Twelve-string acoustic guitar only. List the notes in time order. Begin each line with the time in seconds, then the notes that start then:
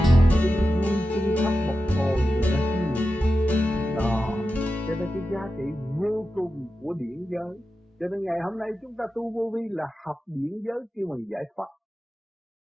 Already playing: E3 G#3 B3 E4 G#4
0.30 D3 F#3 A3 F#4 A4
0.83 F#3 A3 F#4 A4
1.10 A3 F#4 A4
1.36 D3 F#3 A3 F#4 A4
1.88 F#3 A3 F#4 A4
2.16 A3 F#4 A4
2.42 D3 F#3 A3 F#4 A4
2.95 F#3 A3 F#4 A4
3.21 A3 F#4 A4
3.48 D3 F#3 A3 F#4 A4
3.99 F#3 A3 F#4 A4
4.49 A3
4.55 C#4
4.61 E4
4.66 B4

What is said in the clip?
Chung vui chung khóc một hồi rồi nó thấy nhẹ. Đó. Cho nên cái giá trị vô cùng của điển giới. Cho nên ngày hôm nay chúng ta tu vô vi là học điển giới kêu mình giải thoát.